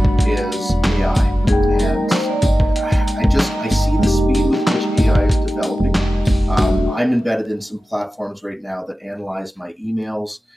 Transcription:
Already playing: G1 G3 A3 D4 F#4 D5 F#5 B5
0.05 kick
0.19 kick, closed hi-hat
0.37 closed hi-hat
0.52 closed hi-hat, tambourine
0.70 E1
0.84 E1, snare, clap, closed hi-hat
1.15 F#1, kick, closed hi-hat, tambourine
1.44 F1 G#3 A#3 G#4 D#5 G5 A#5, kick, closed hi-hat
1.50 D#4 G5
1.79 A#4, closed hi-hat, tambourine
2.09 C5, snare, clap, closed hi-hat
2.30 D5
2.42 G1 D#5, kick, closed hi-hat, tambourine
2.60 kick
2.76 closed hi-hat
2.92 kick, closed hi-hat
3.07 closed hi-hat, tambourine
3.24 F1, kick
3.39 snare, clap, closed hi-hat
3.70 G1, closed hi-hat, tambourine
3.99 G#3 A#3
4.03 F1 D#4 G4, closed hi-hat
4.34 closed hi-hat, tambourine
4.53 snare
4.67 snare, clap, closed hi-hat
4.97 G1, kick, closed hi-hat, tambourine
5.15 kick
5.29 kick, closed hi-hat
5.48 closed hi-hat
5.63 closed hi-hat, tambourine
5.80 F1
5.94 F1, snare, clap, closed hi-hat
6.25 F1, kick, open hi-hat, tambourine
6.58 E1 E3 G3 A3 D4 F#4 A4 E5 F#5, kick, clap, tambourine

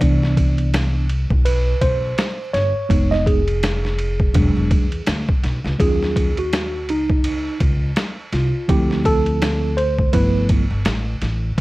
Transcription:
Already playing: D5
0.01 C2 E3 B3 D4, kick, ride
0.23 snare
0.37 kick, ride
0.58 ride
0.74 snare, hi-hat pedal, ride
1.09 ride
1.30 B1, kick
1.45 B4, ride
1.81 B1 C5, kick, ride
2.18 snare, hi-hat pedal, ride
2.53 G1 C#5, snare, ride
2.89 F1 G#3 B3 D#4, kick, ride
3.11 D#5, snare
3.26 G#4, kick, ride
3.48 ride
3.63 snare, hi-hat pedal, ride
3.85 snare
3.99 ride
4.20 kick
4.34 E1 F#3 G#3 D4, kick, ride
4.56 E1
4.71 E2, kick, ride
4.92 ride
5.07 D2, snare, hi-hat pedal, ride
5.29 kick
5.43 B1, snare, ride
5.64 C#2, snare
5.78 D#2 F#3 C#4 F4 G#4, kick, ride
6.03 snare
6.16 kick, ride
6.37 F#4, ride
6.53 snare, hi-hat pedal, ride
6.88 C#2 D#4, ride
7.10 kick
7.24 ride
7.60 C#2, kick, ride
7.96 snare, hi-hat pedal, ride
8.33 C2 F4, snare, ride
8.68 D2 F3 C4 E4 G4, kick, ride
8.91 snare
9.05 A4, kick, ride
9.26 ride
9.42 snare, hi-hat pedal, ride
9.77 C5, ride
9.99 kick
10.13 G1 F3 A3 B3 E4 B4, kick, ride
10.49 kick, ride
10.71 G1
10.85 A1, snare, hi-hat pedal, ride
11.22 A1, snare, ride
11.58 C2

